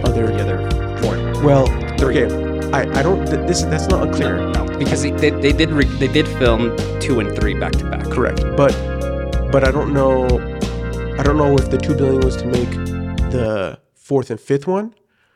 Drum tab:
CC |------|------|------|x-----|
HH |xxxxxx|xxxxxx|xxxxxx|-xxxxx|
SD |---o--|---o--|---o--|---o--|
BD |o-o--o|o-----|o-o--o|o-o--o|

CC |------|------|------|
HH |xxxxxx|xxxxxx|xxxxxx|
SD |---o--|---o--|---o--|
BD |o-o--o|o-o--o|o-o--o|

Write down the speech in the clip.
other. The other four. Well, okay, I I don't. Th- this is that's not unclear. No, because they they did re- they did film two and three back to back. Correct, but but I don't know. I don't know if the two billion was to make the fourth and fifth one,